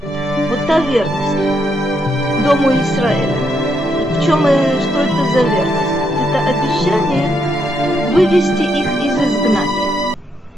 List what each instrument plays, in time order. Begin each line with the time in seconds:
0.03 cello section D3, synth pluck G3, ambient pad G3 D4 G4 B4, violin section D5
0.37 synth pluck D4
0.71 synth pluck B3
1.04 cello section D3, synth pluck G3, violin section A5
1.39 synth pluck G4, violin section G5
2.06 synth pluck C3, cello section D3, ambient pad E4 C5, violin section G5
2.41 synth pluck G3
2.74 synth pluck E3
3.08 synth pluck C3, cello section D3, violin section E5
3.42 synth pluck C4
4.09 cello section D3, synth pluck E3, ambient pad B4, violin section E5
4.44 synth pluck B3
4.78 synth pluck G3
5.10 cello section D3, synth pluck E3, violin section B5
5.45 synth pluck E4, violin section A5
6.13 cello section D3, synth pluck D3, ambient pad A3 D4 F4 D5, violin section A5
6.47 synth pluck A3
6.81 synth pluck F3
7.14 cello section D3, synth pluck D3, violin section F5
7.49 synth pluck D4
8.16 cello section D3, synth pluck G3, ambient pad B3 G4, violin section G5
8.50 cello section D3, synth pluck D4
8.84 cello section D3, synth pluck B3
9.18 cello section D3, synth pluck G3, violin section B5
9.52 cello section D3, synth pluck G4